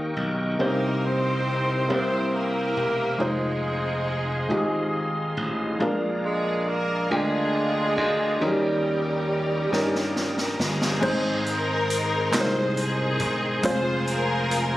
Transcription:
Already playing: D#2 D#3 A#3 D#4 G4 A#4 D#5 G5 C#6
0.16 B1
0.58 C2 C3 A#3 C#4 G4 A#4 C5 C6
0.63 A#3 D#4
1.04 C4 D#4 G4 C5
1.88 C2 C3 A#3 C4 E4 G4 C5 E5 C6
1.92 E4
2.35 A#3 E4 G4 A#4
2.77 E1
3.18 F1 G#3 C4 D#4 F4 G#4 C5 D#5 F5
3.23 G#4
4.49 G#1 G#3 D#4 F4 G4
4.58 G#4
5.37 A1
5.80 A#1 A#2 G#3 D4 F4 A#4 D5 A#5
6.25 G#3 G#4
6.68 A#3 A#4
7.10 D2 G#3 D4 F4 G#4 G5
7.97 D2
8.40 D#2 D#3 F#3 A#3 C#4 D#4 G4 A#4 D#5 G5
8.44 G3
9.71 G2 G3 C#4 D#4 A#4, snare
9.95 snare
10.16 snare
10.38 snare
10.59 G1 C4 D#4, snare
10.63 G#4
10.82 snare
11.01 G#1 G#2 G#3 C4 D#4 G#4 C5 D#5 C6, kick, crash
11.46 D#4, closed hi-hat
11.51 A#4
11.90 closed hi-hat
12.31 C2 G#3 C4 D#4 A#4, snare, clap, closed hi-hat
12.37 C5
12.77 C4 D#4 G#4, closed hi-hat
13.20 E1, kick, closed hi-hat
13.63 F1 G#3 C4 F4 C5 F5, kick, closed hi-hat
13.67 G#4 C5
14.07 F4 A#4, closed hi-hat
14.51 closed hi-hat

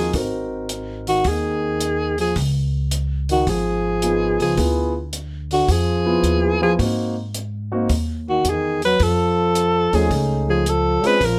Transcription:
Already playing: D#2 F3 C4 D#4 F#4 A#4
0.00 G#4
0.13 G#1 C4 D#4 F#4 A#4, kick, open hi-hat
0.69 closed hi-hat
1.07 D#3 F#4, open hi-hat
1.24 D#2 D#3 G#4, kick, open hi-hat
1.81 closed hi-hat
2.18 F3 G#4, open hi-hat
2.36 C#2, kick, open hi-hat
2.91 closed hi-hat
3.29 D#3 F#4, open hi-hat
3.47 G#1 F3 G#4, kick, open hi-hat
4.02 B3 D#4 F4 G#4, closed hi-hat
4.40 C#2 F3 G#4, open hi-hat
4.57 D2 B3 E4 F4 G#4, kick, open hi-hat
5.13 closed hi-hat
5.51 D3 F#4, open hi-hat
5.68 F2 F3 G#4, kick, open hi-hat
6.06 B3 E4 F4 G#4
6.23 D#2, closed hi-hat
6.61 F3 G#4
6.79 G#2 A#3 C4 D#4 F#4, kick, open hi-hat
7.34 closed hi-hat
7.72 A#3 C4 D#4 F#4
7.89 D#2, kick, open hi-hat
8.29 D#3 F#4
8.44 E2 D#3, closed hi-hat
8.49 G#4
8.82 F#3 B4, open hi-hat
9.00 F2 F3 A4, kick, open hi-hat
9.55 closed hi-hat
9.93 D#2 F3 A3 C#4 D#4 G#4, open hi-hat
10.11 C#2, kick, open hi-hat
10.48 F3 G#4
10.66 F3 A4, closed hi-hat
11.03 G#3 C4 C#4 F4 G#4 B4, muted upright bass stroke, open hi-hat
11.21 A#1 F3 A#4, kick, open hi-hat

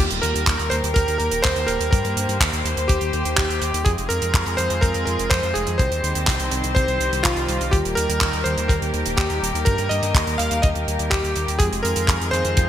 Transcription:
0.00 D#3 G3 A#3 G4 A#4
0.11 D#1, closed hi-hat
0.22 D#2 A#4, closed hi-hat
0.35 D#2, closed hi-hat
0.47 D#2, kick, clap, closed hi-hat
0.59 D#2, closed hi-hat
0.70 D#2 C5, closed hi-hat
0.84 D#2, closed hi-hat
0.94 D#2 A#4, kick, closed hi-hat
1.08 D#2, closed hi-hat
1.18 D#2 A#4, closed hi-hat
1.31 D#1, closed hi-hat
1.42 D#2 C5, kick, clap, closed hi-hat
1.56 D#2, closed hi-hat
1.67 D#1 A#4, closed hi-hat
1.80 D#2, closed hi-hat
1.91 G2 A#4 C5, kick, closed hi-hat
2.05 G2, closed hi-hat
2.17 G2, closed hi-hat
2.29 G2, closed hi-hat
2.41 D#2, kick, clap, closed hi-hat
2.53 D#2, closed hi-hat
2.65 D#2, closed hi-hat
2.77 D#2, closed hi-hat
2.88 D#2 G4, kick, closed hi-hat
3.01 D#2, closed hi-hat
3.13 D#2, closed hi-hat
3.25 D#2, closed hi-hat
3.36 D#2 G4, kick, clap, closed hi-hat
3.50 D#2, closed hi-hat
3.62 D#2, closed hi-hat
3.74 D#2, closed hi-hat
3.85 F2 G#3 C4 F4 G#4, kick, closed hi-hat
3.98 F1, closed hi-hat
4.09 F2 A#4, closed hi-hat
4.22 F2, closed hi-hat
4.34 F2, kick, clap, closed hi-hat
4.46 F2, closed hi-hat
4.57 F2 C5, closed hi-hat
4.70 F2, closed hi-hat
4.81 F2 A#4, kick, closed hi-hat
4.94 F2, closed hi-hat
5.05 F2 A#4, closed hi-hat
5.19 F1, closed hi-hat
5.30 F2 C5, kick, clap, closed hi-hat
5.43 F2, closed hi-hat
5.54 F1 G#4, closed hi-hat
5.67 F2, closed hi-hat
5.78 C2 G3 C4 G4 C5, kick, closed hi-hat
5.91 D#2, closed hi-hat
6.04 D#2, closed hi-hat
6.15 D#2, closed hi-hat
6.27 C2, kick, clap, closed hi-hat
6.40 C2, closed hi-hat
6.51 C2, closed hi-hat
6.64 C2, closed hi-hat
6.75 C2 C5, kick, closed hi-hat
6.88 C2, closed hi-hat
7.00 C2, closed hi-hat
7.12 C2, closed hi-hat
7.23 C2 F4, kick, clap, closed hi-hat
7.37 C2, closed hi-hat
7.49 C2, closed hi-hat
7.61 C2, closed hi-hat
7.71 D#2 A#3 G4 A#4, kick, closed hi-hat
7.85 D#1, closed hi-hat
7.95 D#2 A#4, closed hi-hat
8.09 D#2, closed hi-hat
8.21 D#2, kick, clap, closed hi-hat
8.33 D#2, closed hi-hat
8.44 D#2 C5, closed hi-hat
8.57 D#2, closed hi-hat
8.68 D#2 A#4, kick, closed hi-hat
8.82 D#2, closed hi-hat
8.94 D#2, closed hi-hat
9.06 D#1, closed hi-hat
9.17 D#2 G4, kick, clap, closed hi-hat
9.30 D#2, closed hi-hat
9.42 D#1, closed hi-hat
9.54 D#2, closed hi-hat
9.65 G2 A#4, kick, closed hi-hat
9.78 G2, closed hi-hat
9.89 G2 D#5, closed hi-hat
10.03 G2, closed hi-hat
10.15 D#2, kick, clap, closed hi-hat
10.27 D#2, closed hi-hat
10.38 D#2 F5, closed hi-hat
10.51 D#2, closed hi-hat
10.62 D#2 D#5, kick, closed hi-hat
10.75 D#2, closed hi-hat
10.88 D#2, closed hi-hat
10.99 D#2, closed hi-hat
11.10 D#2 G4, kick, clap, closed hi-hat
11.24 D#2, closed hi-hat
11.36 D#2, closed hi-hat
11.48 D#2, closed hi-hat
11.59 F2 D#3 G#3 C4 F4 G#4, kick, closed hi-hat
11.72 F1, closed hi-hat
11.83 F2 A#4, closed hi-hat
11.96 F2, closed hi-hat
12.08 F2, kick, clap, closed hi-hat
12.21 F2, closed hi-hat
12.31 F2 C5, closed hi-hat
12.45 F2, closed hi-hat
12.57 F2, kick, closed hi-hat

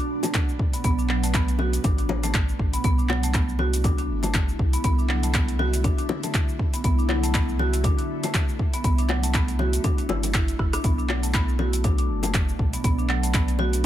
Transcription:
Already playing: B2 B3 D4
0.23 A3, closed hi-hat, high bongo, low bongo, cabasa
0.34 kick, clap, closed hi-hat, low bongo, cabasa
0.49 cabasa
0.59 kick
0.73 B3, closed hi-hat, cabasa
0.84 B1 B3, kick, closed hi-hat, cabasa
0.99 D4, cabasa
1.09 F#3, clap
1.24 A3, closed hi-hat, cabasa
1.34 B3, kick, clap, closed hi-hat, cabasa
1.48 closed hi-hat, cabasa
1.59 F#4, low bongo
1.73 closed hi-hat, cabasa
1.84 A1 D4, kick, closed hi-hat, low bongo, cabasa
1.98 D4, closed hi-hat, cabasa
2.09 high bongo, low bongo
2.23 A3, closed hi-hat, low bongo, cabasa
2.34 A1, kick, clap, closed hi-hat, cabasa
2.49 cabasa
2.59 A1, kick
2.73 B3, closed hi-hat, cabasa
2.84 C2 D3 A3 B3 E4, kick, closed hi-hat, cabasa
2.99 D4, cabasa
3.09 F#3, clap, high bongo
3.23 A3, closed hi-hat, cabasa
3.34 B3, kick, clap, closed hi-hat, cabasa
3.49 cabasa
3.59 F#4, low bongo
3.73 closed hi-hat, cabasa
3.84 D4, kick, closed hi-hat, low bongo, cabasa
3.98 D4, closed hi-hat, cabasa
4.09 G1
4.23 A3, closed hi-hat, high bongo, low bongo, cabasa
4.34 kick, clap, closed hi-hat, low bongo, cabasa
4.49 cabasa
4.59 C2, kick
4.73 B3, closed hi-hat, cabasa
4.84 C2 B3, kick, closed hi-hat, cabasa
4.99 D4, cabasa
5.09 F#3, clap
5.23 A3, closed hi-hat, cabasa
5.34 B3, kick, clap, closed hi-hat, cabasa
5.48 closed hi-hat, cabasa
5.59 F#4, low bongo
5.74 closed hi-hat, cabasa
5.84 D4, kick, closed hi-hat, low bongo, cabasa
5.98 D4, closed hi-hat, cabasa
6.09 high bongo, low bongo
6.23 A3, closed hi-hat, low bongo, cabasa
6.34 kick, clap, closed hi-hat, cabasa
6.49 cabasa
6.59 kick
6.74 B3, closed hi-hat, cabasa
6.84 C2 B3, kick, closed hi-hat, cabasa
6.99 D4, cabasa
7.09 F#3, clap, high bongo
7.24 A3, closed hi-hat, cabasa
7.34 B3, kick, clap, closed hi-hat, cabasa
7.49 cabasa
7.59 F#4, low bongo
7.74 closed hi-hat, cabasa
7.84 D4, kick, closed hi-hat, low bongo, cabasa
7.99 D4, closed hi-hat, cabasa
8.23 A3, closed hi-hat, high bongo, low bongo, cabasa
8.34 kick, clap, closed hi-hat, low bongo, cabasa
8.49 cabasa
8.59 kick
8.74 B3, closed hi-hat, cabasa
8.84 C2 B3, kick, closed hi-hat, cabasa
8.98 D4, closed hi-hat, cabasa
9.09 F#3, clap, high bongo
9.23 A3, closed hi-hat, cabasa
9.34 B3, kick, clap, closed hi-hat, cabasa
9.48 closed hi-hat, cabasa
9.59 F#4, low bongo
9.73 closed hi-hat, cabasa
9.84 D4, kick, closed hi-hat, low bongo, cabasa
9.98 D4, closed hi-hat, cabasa
10.09 G1 E4, high bongo, low bongo
10.23 closed hi-hat, low bongo, cabasa
10.34 E4, kick, clap, closed hi-hat, cabasa
10.48 closed hi-hat, cabasa
10.59 G1 E4, kick, cross-stick
10.73 D4, cross-stick, closed hi-hat, cabasa
10.84 B1 B2 B3 D4, kick, closed hi-hat, cabasa
10.98 D4, cabasa
11.09 F#3, clap, high bongo
11.23 A3, closed hi-hat, cabasa
11.34 B3, kick, clap, closed hi-hat, cabasa
11.49 cabasa
11.59 F#4, low bongo
11.73 closed hi-hat, cabasa
11.84 D4, kick, closed hi-hat, low bongo, cabasa
11.98 D4, closed hi-hat, cabasa
12.09 F#1
12.23 A3, closed hi-hat, high bongo, low bongo, cabasa
12.34 kick, clap, closed hi-hat, low bongo, cabasa
12.49 cabasa
12.59 B1, kick
12.73 B3, closed hi-hat, cabasa
12.84 B1 B3, kick, closed hi-hat, cabasa
12.99 D4, cabasa
13.09 F#3, clap
13.23 A3, closed hi-hat, cabasa
13.34 B3, kick, clap, closed hi-hat, cabasa
13.48 closed hi-hat, cabasa
13.59 F#4, low bongo
13.73 closed hi-hat, cabasa

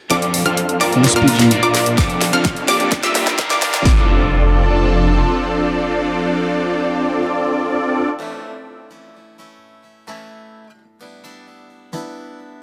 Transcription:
0.10 F1 F3 C4 D4 F4 A4 D5 D6, snare, closed hi-hat, riser
0.22 closed hi-hat
0.34 open hi-hat
0.45 F2 F3 C4 D4 F4 A4 F5 F6, closed hi-hat
0.57 closed hi-hat
0.69 closed hi-hat
0.80 A#1 C4 D4 F4 A4 A#4 D5 D6, snare, open hi-hat
0.93 closed hi-hat
1.04 A#3 D4 F4, snare, closed hi-hat
1.15 A#1 A#2 A#3 D4 F4 A#4 F5 F6, closed hi-hat
1.28 open hi-hat
1.39 snare, closed hi-hat
1.50 A#2 A#3 D4 F4 D5, closed hi-hat
1.63 A#1 F4 A#4 D5 D6, closed hi-hat
1.74 snare, open hi-hat
1.86 closed hi-hat
1.97 F1 F3 C4 D4 F4 A4 D5 D6, kick, snare, closed hi-hat
2.10 closed hi-hat
2.21 snare, open hi-hat
2.32 F2 F3 C4 D4 F4 A4 F5 F6, closed hi-hat
2.45 kick, snare, closed hi-hat
2.56 closed hi-hat
2.68 G1 A#3 C4 D4 F4 G4 A4 D5 D6, snare, open hi-hat
2.80 closed hi-hat
2.92 G3 F4 A#4, kick, snare, closed hi-hat
3.03 G1 G2 A#3 D4 F4 G4 E5 E6, snare, closed hi-hat
3.15 snare, open hi-hat
3.27 snare, closed hi-hat
3.38 G2 A#3 D4 F4 A#4, kick, snare, closed hi-hat
3.50 G2 A#3 D4 F4 G4 D5 D6, snare, closed hi-hat
3.62 snare, open hi-hat
3.74 snare, closed hi-hat
3.84 F1 F3 C4 D4 F4 A4 D5 D6, kick, snare, impact

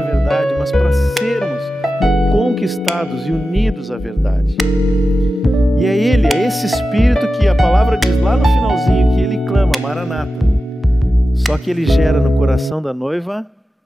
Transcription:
Already playing: C#3 C#4 E4 G#4 B4 E5
0.13 B1
0.30 C#5
0.56 C#2
0.73 C#2 B4
1.16 B4, finger snap
1.41 D5
1.84 E5
2.00 F#1 F#3 C#4 E4 G#4 A4 F#5
2.04 B4
2.88 finger snap
3.31 F#1
3.55 F#1
3.98 G#1
4.16 G#1
4.58 F#1 F#3 D4 E4 A4 A#4, finger snap
5.43 B1 B2 B3 D4 A4, kick
5.47 C5
5.54 D5
6.12 kick
6.24 F5
6.30 F#5, finger snap
6.73 C#2 E5
6.98 C#2, kick
7.16 D5
7.41 B1, kick
7.59 B1 F#5, kick
8.01 B1 B2 B3 D#4 A4 C#5, finger snap
8.44 A5, kick
8.69 F#5
8.86 B1 B2 B3 D4 F#4 A4, kick
8.90 E5
9.55 kick
9.74 finger snap
10.16 C#2
10.41 C#2, kick
10.84 B1, kick
11.02 B1, kick
11.46 finger snap
11.86 C#2 C#3 C#4 G#4 B4, kick
11.90 E5

